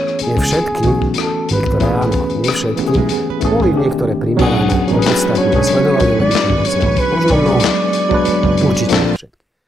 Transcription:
Already playing: tine electric piano E3 A3 B3 C#4 G#4, flugelhorn C#5
0.07 cross-stick
0.19 flugelhorn G#4, muted fretless electric bass stroke, closed hi-hat
0.37 fretless electric bass C#2, kick
0.51 closed hi-hat
0.72 muted fretless electric bass stroke
0.82 fretless electric bass B1, tine electric piano E3 A3 B3 C#4, kick, closed hi-hat
0.87 tine electric piano F#4
1.02 kick
1.14 closed hi-hat
1.18 flugelhorn A4, cross-stick
1.49 fretless electric bass G#1, flugelhorn B4, closed hi-hat
1.66 kick
1.79 fretless electric bass A1, tine electric piano E3 A3 B3 C#4, kick, closed hi-hat
1.83 tine electric piano G#4
2.01 cross-stick
2.12 kick, closed hi-hat
2.30 closed hi-hat
2.44 closed hi-hat
2.48 cross-stick
2.76 tine electric piano E3 A3 B3 C#4, muted fretless electric bass stroke, closed hi-hat
2.81 tine electric piano G4
2.88 tine electric piano G#4
2.94 fretless electric bass B1, nylon-string guitar E4, kick, closed hi-hat
2.98 nylon-string guitar G#3
3.09 nylon-string guitar B3 G#4, closed hi-hat
3.30 nylon-string guitar B4, muted fretless electric bass stroke
3.40 fretless electric bass A1, tine electric piano E3 A3 B3 C#4, kick, closed hi-hat
3.45 nylon-string guitar C#4 A4, tine electric piano G#4
3.60 nylon-string guitar B3 G#4, kick
3.73 tine electric piano D#3 A3 C4 D4
3.77 tine electric piano G4
4.37 fretless electric bass B1, tine electric piano F#3 B3 C#4 D4, string machine B4 G#5 C#6, kick, crash
4.41 flugelhorn F#4, tine electric piano G#4
4.70 kick, closed hi-hat
4.87 fretless electric bass A1, tine electric piano F#3 B3 C#4 D4, flugelhorn B4, closed hi-hat
4.93 tine electric piano F#4
4.99 tine electric piano G#4, closed hi-hat
5.07 snare, clap
5.33 tine electric piano F#3 B3 C#4 D4, closed hi-hat
5.38 tine electric piano F#4, flugelhorn C#5, muted fretless electric bass stroke
5.51 fretless electric bass B1, tine electric piano F#3 G#3 B3 D4, kick, closed hi-hat
5.56 tine electric piano G#4
5.67 closed hi-hat
6.00 muted fretless electric bass stroke, kick, closed hi-hat
6.20 fretless electric bass G#1, flugelhorn D5
6.31 muted fretless electric bass stroke, closed hi-hat
6.35 snare, clap
6.50 fretless electric bass G#1, kick
6.65 flugelhorn C#5, closed hi-hat
6.80 fretless electric bass A1, kick, closed hi-hat
6.96 flugelhorn B4, kick, closed hi-hat
7.28 fretless electric bass B1, kick, closed hi-hat
7.32 flugelhorn D5
7.45 tine electric piano F#3 G#3 B3 D4, closed hi-hat
7.50 tine electric piano G#4
7.60 closed hi-hat
7.64 snare, clap
7.93 closed hi-hat
8.09 tine electric piano F#3 G#3 B3 D4, kick
8.14 tine electric piano B4
8.25 muted fretless electric bass stroke, closed hi-hat
8.43 fretless electric bass F#1, kick
8.57 closed hi-hat
8.74 closed hi-hat
8.88 fretless electric bass A#1, tine electric piano F3 A#3 C4 D4, string machine A#3 A5 C6, closed hi-hat
8.93 tine electric piano A4, snare, clap

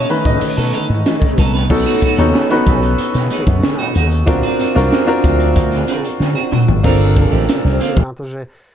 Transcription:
Already playing: grand piano C#5 D#5 E5
0.09 grand piano D#3 A3 C#4 B4, muted clean electric guitar stroke, closed hi-hat
0.25 slap bass A2, grand piano D#5, muted clean electric guitar stroke, kick
0.41 muted clean electric guitar stroke, muted slap bass stroke, closed hi-hat
0.57 slap bass B2, clean electric guitar B3 D#4 A4
0.73 clean electric guitar B3 D#4 A4, closed hi-hat
0.89 slap bass G#2, muted clean electric guitar stroke
1.05 muted clean electric guitar stroke, snare, closed hi-hat
1.22 muted clean electric guitar stroke, kick
1.38 slap bass C2, clean electric guitar B3 D#4 A4, kick, closed hi-hat
1.54 clean electric guitar B3 D#4 B4, snare
1.70 slap bass B1, grand piano B3 C#4 D#4 F#4 A4, muted clean electric guitar stroke, kick, crash
1.86 clean electric guitar A3 D#4 F#4, closed hi-hat
2.02 clean electric guitar A3 D#4 F#4, kick, closed hi-hat
2.18 slap bass D#2, grand piano B3 C#4 D#4 F#4 A4, muted clean electric guitar stroke, closed hi-hat
2.34 muted clean electric guitar stroke, snare
2.50 grand piano B3 C#4 D#4 F#4 B4, muted clean electric guitar stroke, closed hi-hat
2.66 slap bass B1, kick, closed hi-hat
2.82 muted clean electric guitar stroke, closed hi-hat
2.98 closed hi-hat
3.14 slap bass B2, muted clean electric guitar stroke, snare, closed hi-hat
3.30 clean electric guitar A3 D#4 G#4, closed hi-hat
3.46 slap bass F#2, muted clean electric guitar stroke, kick, closed hi-hat
3.63 muted clean electric guitar stroke, snare
3.79 clean electric guitar A3 D#4 F#4, closed hi-hat
3.94 slap bass D#2, clean electric guitar A3 D#4 F#4, closed hi-hat
4.11 muted clean electric guitar stroke, closed hi-hat
4.26 slap bass D2, grand piano C4 D4 F4 F#4 A#4, muted clean electric guitar stroke, kick, closed hi-hat
4.43 clean electric guitar C4 D4 F#4, closed hi-hat
4.59 clean electric guitar C4 D4 F#4, closed hi-hat
4.75 slap bass C2, grand piano C4 D4 F4 F#4 A#4, muted clean electric guitar stroke, closed hi-hat
4.91 muted clean electric guitar stroke, snare
5.07 grand piano C4 D4 F4 F#4 A#4, muted clean electric guitar stroke, closed hi-hat
5.24 slap bass D2, kick, closed hi-hat
5.39 muted clean electric guitar stroke, closed hi-hat
5.56 slap bass D2, kick, closed hi-hat
5.71 muted clean electric guitar stroke, snare, closed hi-hat
5.88 clean electric guitar C4 D4 G#4, closed hi-hat
6.03 muted clean electric guitar stroke, closed hi-hat
6.20 slap bass D3, muted clean electric guitar stroke, snare
6.35 clean electric guitar C4 D4 F#4
6.51 slap bass A#2, clean electric guitar C4 D4 F#4, mid tom
6.68 slap bass G#1, muted clean electric guitar stroke, floor tom
6.83 slap bass G1, clean electric guitar A#3 C4 F4, grand piano C4 D4 F4 A4 A#4, kick, crash
7.00 muted clean electric guitar stroke
7.16 muted clean electric guitar stroke, kick, closed hi-hat
7.32 slap bass A1, clean electric guitar A#3 C4 G4
7.49 snare, closed hi-hat
7.64 slap bass C2, muted clean electric guitar stroke, snare
7.80 clean electric guitar A#3 C4 F4, closed hi-hat
7.96 slap bass A1, muted clean electric guitar stroke, kick

